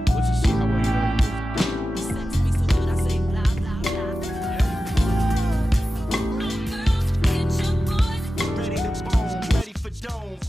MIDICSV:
0, 0, Header, 1, 7, 480
1, 0, Start_track
1, 0, Tempo, 754717
1, 284, Time_signature, 6, 3, 24, 8
1, 6115, End_track
2, 0, Start_track
2, 0, Title_t, "Soft synth lead"
2, 0, Program_c, 0, 80
2, 50, Note_on_c, 0, 78, 104
2, 283, Note_on_c, 0, 79, 117
2, 292, Note_off_c, 0, 78, 0
2, 1244, Note_off_c, 0, 79, 0
2, 2447, Note_on_c, 0, 74, 85
2, 2691, Note_on_c, 0, 78, 83
2, 2701, Note_off_c, 0, 74, 0
2, 2935, Note_on_c, 0, 79, 92
2, 2945, Note_off_c, 0, 78, 0
2, 3170, Note_off_c, 0, 79, 0
2, 3175, Note_on_c, 0, 79, 111
2, 3865, Note_off_c, 0, 79, 0
2, 5341, Note_on_c, 0, 74, 88
2, 5579, Note_on_c, 0, 78, 109
2, 5589, Note_off_c, 0, 74, 0
2, 6060, Note_on_c, 0, 76, 115
2, 6069, Note_off_c, 0, 78, 0
2, 6115, Note_off_c, 0, 76, 0
2, 6115, End_track
3, 0, Start_track
3, 0, Title_t, "Horn section"
3, 0, Program_c, 1, 61
3, 286, Note_on_c, 1, 61, 80
3, 286, Note_on_c, 1, 64, 80
3, 287, Note_on_c, 1, 55, 74
3, 287, Note_on_c, 1, 67, 80
3, 1461, Note_off_c, 1, 61, 0
3, 1461, Note_off_c, 1, 64, 0
3, 1462, Note_off_c, 1, 55, 0
3, 1462, Note_off_c, 1, 67, 0
3, 6115, End_track
4, 0, Start_track
4, 0, Title_t, "Clean electric guitar"
4, 0, Program_c, 2, 27
4, 0, Note_on_c, 2, 52, 82
4, 0, Note_on_c, 2, 62, 66
4, 0, Note_on_c, 2, 67, 63
4, 38, Note_on_c, 2, 55, 60
4, 283, Note_off_c, 2, 55, 0
4, 285, Note_on_c, 2, 57, 83
4, 304, Note_off_c, 2, 67, 0
4, 330, Note_off_c, 2, 62, 0
4, 527, Note_on_c, 2, 61, 62
4, 762, Note_on_c, 2, 67, 58
4, 996, Note_off_c, 2, 61, 0
4, 1003, Note_on_c, 2, 61, 58
4, 1059, Note_off_c, 2, 52, 0
4, 1234, Note_off_c, 2, 67, 0
4, 1236, Note_on_c, 2, 67, 59
4, 1469, Note_off_c, 2, 61, 0
4, 1476, Note_on_c, 2, 61, 60
4, 1723, Note_on_c, 2, 52, 73
4, 1725, Note_off_c, 2, 57, 0
4, 1768, Note_off_c, 2, 61, 0
4, 1838, Note_on_c, 2, 55, 51
4, 1957, Note_off_c, 2, 67, 0
4, 1960, Note_on_c, 2, 66, 53
4, 2080, Note_off_c, 2, 55, 0
4, 2083, Note_on_c, 2, 55, 54
4, 2202, Note_on_c, 2, 62, 53
4, 2324, Note_off_c, 2, 55, 0
4, 2326, Note_on_c, 2, 55, 57
4, 2445, Note_off_c, 2, 52, 0
4, 2448, Note_on_c, 2, 52, 64
4, 2564, Note_off_c, 2, 55, 0
4, 2566, Note_on_c, 2, 55, 57
4, 2680, Note_off_c, 2, 66, 0
4, 2687, Note_on_c, 2, 66, 63
4, 2797, Note_off_c, 2, 55, 0
4, 2800, Note_on_c, 2, 55, 53
4, 2916, Note_off_c, 2, 62, 0
4, 2924, Note_on_c, 2, 62, 50
4, 3046, Note_off_c, 2, 55, 0
4, 3049, Note_on_c, 2, 55, 51
4, 3162, Note_off_c, 2, 55, 0
4, 3165, Note_on_c, 2, 57, 73
4, 3212, Note_off_c, 2, 62, 0
4, 3214, Note_off_c, 2, 66, 0
4, 3280, Note_on_c, 2, 61, 56
4, 3401, Note_on_c, 2, 71, 60
4, 3514, Note_off_c, 2, 61, 0
4, 3522, Note_on_c, 2, 61, 58
4, 3649, Note_on_c, 2, 67, 52
4, 3754, Note_off_c, 2, 61, 0
4, 3762, Note_on_c, 2, 61, 55
4, 3876, Note_off_c, 2, 57, 0
4, 3883, Note_on_c, 2, 57, 76
4, 3996, Note_off_c, 2, 61, 0
4, 4004, Note_on_c, 2, 61, 55
4, 4122, Note_off_c, 2, 71, 0
4, 4124, Note_on_c, 2, 71, 62
4, 4229, Note_off_c, 2, 61, 0
4, 4237, Note_on_c, 2, 61, 55
4, 4359, Note_off_c, 2, 67, 0
4, 4361, Note_on_c, 2, 67, 57
4, 4471, Note_off_c, 2, 61, 0
4, 4478, Note_on_c, 2, 61, 58
4, 4591, Note_off_c, 2, 52, 0
4, 4594, Note_on_c, 2, 52, 73
4, 4649, Note_off_c, 2, 61, 0
4, 4652, Note_off_c, 2, 57, 0
4, 4715, Note_on_c, 2, 55, 56
4, 4837, Note_off_c, 2, 67, 0
4, 4840, Note_on_c, 2, 66, 61
4, 4959, Note_off_c, 2, 55, 0
4, 4961, Note_on_c, 2, 55, 56
4, 5081, Note_on_c, 2, 62, 59
4, 5198, Note_off_c, 2, 55, 0
4, 5200, Note_on_c, 2, 55, 63
4, 5316, Note_off_c, 2, 52, 0
4, 5319, Note_on_c, 2, 52, 70
4, 5433, Note_off_c, 2, 55, 0
4, 5436, Note_on_c, 2, 55, 60
4, 5554, Note_off_c, 2, 66, 0
4, 5562, Note_on_c, 2, 66, 67
4, 5675, Note_off_c, 2, 55, 0
4, 5678, Note_on_c, 2, 55, 54
4, 5791, Note_off_c, 2, 62, 0
4, 5798, Note_on_c, 2, 62, 59
4, 5913, Note_off_c, 2, 55, 0
4, 5915, Note_on_c, 2, 55, 54
4, 6039, Note_off_c, 2, 55, 0
4, 6042, Note_on_c, 2, 57, 79
4, 6061, Note_off_c, 2, 71, 0
4, 6089, Note_off_c, 2, 62, 0
4, 6091, Note_off_c, 2, 66, 0
4, 6115, Note_off_c, 2, 52, 0
4, 6115, Note_off_c, 2, 57, 0
4, 6115, End_track
5, 0, Start_track
5, 0, Title_t, "Grand piano"
5, 0, Program_c, 3, 0
5, 0, Control_c, 3, 64, 127
5, 0, Note_on_c, 3, 52, 72
5, 0, Note_on_c, 3, 55, 65
5, 0, Note_on_c, 3, 59, 62
5, 0, Note_on_c, 3, 62, 64
5, 0, Note_on_c, 3, 66, 82
5, 0, Note_on_c, 3, 67, 77
5, 96, Note_off_c, 3, 52, 0
5, 99, Note_off_c, 3, 55, 0
5, 104, Note_off_c, 3, 59, 0
5, 109, Note_off_c, 3, 62, 0
5, 113, Note_off_c, 3, 67, 0
5, 268, Note_on_c, 3, 52, 73
5, 277, Note_on_c, 3, 57, 70
5, 285, Note_on_c, 3, 59, 70
5, 293, Note_off_c, 3, 66, 0
5, 293, Control_c, 3, 64, 0
5, 293, Note_on_c, 3, 61, 68
5, 301, Note_on_c, 3, 67, 80
5, 399, Control_c, 3, 64, 127
5, 813, Note_off_c, 3, 52, 0
5, 818, Note_off_c, 3, 57, 0
5, 821, Note_off_c, 3, 59, 0
5, 825, Note_off_c, 3, 61, 0
5, 830, Note_off_c, 3, 67, 0
5, 985, Note_on_c, 3, 52, 91
5, 991, Note_on_c, 3, 57, 78
5, 1000, Note_on_c, 3, 59, 79
5, 1009, Note_on_c, 3, 60, 63
5, 1017, Note_on_c, 3, 67, 96
5, 1048, Note_off_c, 3, 60, 0
5, 1049, Note_on_c, 3, 61, 74
5, 1532, Note_off_c, 3, 52, 0
5, 1535, Note_off_c, 3, 57, 0
5, 1539, Note_off_c, 3, 59, 0
5, 1548, Note_off_c, 3, 67, 0
5, 1564, Note_off_c, 3, 61, 0
5, 1700, Note_on_c, 3, 52, 75
5, 1709, Note_on_c, 3, 55, 70
5, 1717, Note_on_c, 3, 59, 64
5, 1726, Note_on_c, 3, 62, 70
5, 1733, Control_c, 3, 64, 0
5, 1734, Note_on_c, 3, 66, 75
5, 1831, Control_c, 3, 64, 127
5, 2249, Note_off_c, 3, 52, 0
5, 2254, Note_off_c, 3, 55, 0
5, 2257, Note_off_c, 3, 59, 0
5, 2262, Note_off_c, 3, 62, 0
5, 2266, Note_off_c, 3, 66, 0
5, 2426, Note_on_c, 3, 52, 61
5, 2434, Note_on_c, 3, 55, 61
5, 2442, Note_on_c, 3, 59, 53
5, 2449, Note_on_c, 3, 62, 57
5, 2459, Note_on_c, 3, 65, 54
5, 2493, Note_off_c, 3, 65, 0
5, 2500, Note_on_c, 3, 66, 61
5, 2972, Note_off_c, 3, 52, 0
5, 2976, Note_off_c, 3, 55, 0
5, 2980, Note_off_c, 3, 59, 0
5, 2984, Note_off_c, 3, 62, 0
5, 3009, Note_off_c, 3, 66, 0
5, 3143, Note_on_c, 3, 52, 59
5, 3151, Note_on_c, 3, 57, 60
5, 3161, Note_on_c, 3, 59, 61
5, 3168, Note_on_c, 3, 61, 58
5, 3174, Control_c, 3, 64, 0
5, 3175, Note_on_c, 3, 66, 55
5, 3211, Note_off_c, 3, 66, 0
5, 3219, Note_on_c, 3, 67, 62
5, 3271, Control_c, 3, 64, 127
5, 3691, Note_off_c, 3, 52, 0
5, 3695, Note_off_c, 3, 57, 0
5, 3699, Note_off_c, 3, 59, 0
5, 3703, Note_off_c, 3, 61, 0
5, 3728, Note_off_c, 3, 67, 0
5, 3866, Note_on_c, 3, 52, 74
5, 3874, Note_on_c, 3, 57, 67
5, 3882, Note_on_c, 3, 59, 69
5, 3892, Note_on_c, 3, 61, 64
5, 3898, Note_on_c, 3, 67, 86
5, 4412, Note_off_c, 3, 52, 0
5, 4416, Note_off_c, 3, 57, 0
5, 4420, Note_off_c, 3, 59, 0
5, 4425, Note_off_c, 3, 61, 0
5, 4428, Note_off_c, 3, 67, 0
5, 4589, Note_on_c, 3, 52, 74
5, 4598, Note_on_c, 3, 55, 72
5, 4606, Note_on_c, 3, 59, 73
5, 4612, Control_c, 3, 64, 0
5, 4613, Note_on_c, 3, 62, 73
5, 4623, Note_on_c, 3, 66, 79
5, 4738, Control_c, 3, 64, 127
5, 5134, Note_off_c, 3, 52, 0
5, 5138, Note_off_c, 3, 55, 0
5, 5142, Note_off_c, 3, 59, 0
5, 5146, Note_off_c, 3, 62, 0
5, 5151, Note_off_c, 3, 66, 0
5, 5315, Note_on_c, 3, 52, 62
5, 5321, Note_on_c, 3, 55, 64
5, 5331, Note_on_c, 3, 59, 61
5, 5338, Note_on_c, 3, 62, 59
5, 5347, Note_on_c, 3, 68, 59
5, 5377, Note_off_c, 3, 68, 0
5, 5389, Note_on_c, 3, 69, 72
5, 5857, Note_off_c, 3, 52, 0
5, 5860, Note_off_c, 3, 55, 0
5, 5865, Note_off_c, 3, 59, 0
5, 5868, Note_off_c, 3, 62, 0
5, 5894, Note_off_c, 3, 69, 0
5, 6031, Note_on_c, 3, 52, 67
5, 6037, Note_on_c, 3, 57, 63
5, 6046, Note_on_c, 3, 59, 57
5, 6053, Control_c, 3, 64, 0
5, 6053, Note_on_c, 3, 61, 57
5, 6061, Note_on_c, 3, 67, 81
5, 6115, Note_off_c, 3, 52, 0
5, 6115, Note_off_c, 3, 57, 0
5, 6115, Note_off_c, 3, 59, 0
5, 6115, Note_off_c, 3, 61, 0
5, 6115, Note_off_c, 3, 67, 0
5, 6115, End_track
6, 0, Start_track
6, 0, Title_t, "Fingered electric bass"
6, 0, Program_c, 4, 33
6, 50, Note_on_c, 4, 34, 83
6, 263, Note_off_c, 4, 34, 0
6, 286, Note_on_c, 4, 33, 114
6, 1460, Note_off_c, 4, 33, 0
6, 1488, Note_on_c, 4, 29, 94
6, 1703, Note_off_c, 4, 29, 0
6, 1727, Note_on_c, 4, 28, 100
6, 2930, Note_off_c, 4, 28, 0
6, 2930, Note_on_c, 4, 34, 79
6, 3144, Note_off_c, 4, 34, 0
6, 3167, Note_on_c, 4, 33, 109
6, 4340, Note_off_c, 4, 33, 0
6, 4371, Note_on_c, 4, 29, 76
6, 4584, Note_off_c, 4, 29, 0
6, 4612, Note_on_c, 4, 28, 107
6, 5813, Note_off_c, 4, 28, 0
6, 5813, Note_on_c, 4, 34, 83
6, 6025, Note_off_c, 4, 34, 0
6, 6054, Note_on_c, 4, 33, 107
6, 6115, Note_off_c, 4, 33, 0
6, 6115, End_track
7, 0, Start_track
7, 0, Title_t, "Drums"
7, 44, Note_on_c, 9, 36, 82
7, 44, Note_on_c, 9, 42, 44
7, 107, Note_off_c, 9, 36, 0
7, 108, Note_off_c, 9, 42, 0
7, 283, Note_on_c, 9, 36, 108
7, 287, Note_on_c, 9, 42, 84
7, 346, Note_off_c, 9, 36, 0
7, 350, Note_off_c, 9, 42, 0
7, 534, Note_on_c, 9, 42, 42
7, 598, Note_off_c, 9, 42, 0
7, 757, Note_on_c, 9, 36, 93
7, 771, Note_on_c, 9, 42, 56
7, 820, Note_off_c, 9, 36, 0
7, 834, Note_off_c, 9, 42, 0
7, 1002, Note_on_c, 9, 42, 72
7, 1019, Note_on_c, 9, 38, 98
7, 1066, Note_off_c, 9, 42, 0
7, 1082, Note_off_c, 9, 38, 0
7, 1250, Note_on_c, 9, 42, 47
7, 1314, Note_off_c, 9, 42, 0
7, 1481, Note_on_c, 9, 42, 43
7, 1545, Note_off_c, 9, 42, 0
7, 1720, Note_on_c, 9, 36, 105
7, 1722, Note_on_c, 9, 42, 65
7, 1784, Note_off_c, 9, 36, 0
7, 1785, Note_off_c, 9, 42, 0
7, 1968, Note_on_c, 9, 42, 39
7, 2032, Note_off_c, 9, 42, 0
7, 2194, Note_on_c, 9, 36, 78
7, 2203, Note_on_c, 9, 42, 49
7, 2258, Note_off_c, 9, 36, 0
7, 2267, Note_off_c, 9, 42, 0
7, 2441, Note_on_c, 9, 42, 58
7, 2458, Note_on_c, 9, 37, 87
7, 2505, Note_off_c, 9, 42, 0
7, 2521, Note_off_c, 9, 37, 0
7, 2691, Note_on_c, 9, 42, 42
7, 2755, Note_off_c, 9, 42, 0
7, 2923, Note_on_c, 9, 36, 75
7, 2927, Note_on_c, 9, 42, 43
7, 2986, Note_off_c, 9, 36, 0
7, 2990, Note_off_c, 9, 42, 0
7, 3161, Note_on_c, 9, 36, 99
7, 3163, Note_on_c, 9, 42, 75
7, 3225, Note_off_c, 9, 36, 0
7, 3227, Note_off_c, 9, 42, 0
7, 3412, Note_on_c, 9, 42, 39
7, 3475, Note_off_c, 9, 42, 0
7, 3637, Note_on_c, 9, 36, 86
7, 3649, Note_on_c, 9, 42, 48
7, 3701, Note_off_c, 9, 36, 0
7, 3713, Note_off_c, 9, 42, 0
7, 3888, Note_on_c, 9, 42, 64
7, 3904, Note_on_c, 9, 37, 89
7, 3952, Note_off_c, 9, 42, 0
7, 3968, Note_off_c, 9, 37, 0
7, 4134, Note_on_c, 9, 42, 41
7, 4198, Note_off_c, 9, 42, 0
7, 4366, Note_on_c, 9, 36, 75
7, 4372, Note_on_c, 9, 42, 42
7, 4430, Note_off_c, 9, 36, 0
7, 4435, Note_off_c, 9, 42, 0
7, 4605, Note_on_c, 9, 36, 108
7, 4609, Note_on_c, 9, 42, 71
7, 4669, Note_off_c, 9, 36, 0
7, 4672, Note_off_c, 9, 42, 0
7, 4858, Note_on_c, 9, 42, 41
7, 4922, Note_off_c, 9, 42, 0
7, 5081, Note_on_c, 9, 36, 88
7, 5096, Note_on_c, 9, 42, 54
7, 5144, Note_off_c, 9, 36, 0
7, 5160, Note_off_c, 9, 42, 0
7, 5329, Note_on_c, 9, 42, 66
7, 5345, Note_on_c, 9, 37, 85
7, 5393, Note_off_c, 9, 42, 0
7, 5409, Note_off_c, 9, 37, 0
7, 5575, Note_on_c, 9, 42, 40
7, 5639, Note_off_c, 9, 42, 0
7, 5807, Note_on_c, 9, 36, 80
7, 5810, Note_on_c, 9, 42, 40
7, 5871, Note_off_c, 9, 36, 0
7, 5874, Note_off_c, 9, 42, 0
7, 6046, Note_on_c, 9, 36, 103
7, 6048, Note_on_c, 9, 42, 78
7, 6110, Note_off_c, 9, 36, 0
7, 6112, Note_off_c, 9, 42, 0
7, 6115, End_track
0, 0, End_of_file